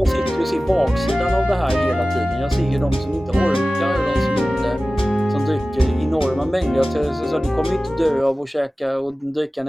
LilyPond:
<<
  \new Staff \with { instrumentName = "Flugelhorn" } { \time 4/4 \key ees \dorian \tempo 4 = 146 c''8 bes'4 bes'8 des''8 f''4 r8 | ees''8 f''4. r2 | c''8 des''4 c''4 bes'4 aes'8~ | aes'2. r4 |
f'4 f'4 g'8 aes'8 bes'4 | }
  \new Staff \with { instrumentName = "Nylon-string guitar" } { \time 4/4 \key ees \dorian << { <des' f' g'>8 <des' f' g'>2 <des' f' g'>4. | <c' ees' aes'>4. r8 <c' ees' aes'>4 <c' ees' aes'>4 | <c' des' g'>8 <des' g'>4. <c' des' g'>8 <c' des' g'>4. | <c' ges'>2 <c' ges' a'>8 r8 <c' ges' a'>8 r8 |
<des' g' c''>4 r8 <des' g' c''>4 <des' g' c''>4. | } \\ { ees2 bes,2 | f2 c2 | g2 g2 | aes2 ees2 |
ees2 bes,2 | } >> }
  \new Staff \with { instrumentName = "Cello" } { \time 4/4 \key ees \dorian c'8 bes4 bes8 des'8 f'4 r8 | ees'8 f'4. r2 | c'8 des'4 c'4 bes4 aes8~ | aes2. r4 |
r1 | }
  \new Staff \with { instrumentName = "Upright bass" } { \clef bass \time 4/4 \key ees \dorian ees,4. bes,,8 bes,,4 bes,,4 | f,4. c,8 c,4 f,4 | g,4. bes,,8 bes,,4 bes,,4 | aes,4. ees,8 ees,4 f,4 |
ees,4 ees,4 bes,,4. ees,8 | }
  \new DrumStaff \with { instrumentName = "Drums" } \drummode { \time 4/4 <hh bd>8 <hh ss>8 hh8 <hh bd>8 <hh bd>8 <hh ss>8 hh8 <hh bd>8 | <hh bd ss>8 hh8 hh8 <hh bd>8 <hh bd ss>8 hh8 <hh ss>8 <hh bd>8 | <hh bd>8 <hh ss>8 hh8 <hh bd>8 <hh bd>8 <hh ss>8 hh8 <hh bd>8 | <hh bd ss>8 hh8 hh8 <hh bd>8 <hh bd ss>8 hh8 <hh ss>8 <hh bd>8 |
<hh bd>8 <hh ss>8 hh8 hh8 <hh bd>8 <hh ss>8 hh8 hh8 | }
>>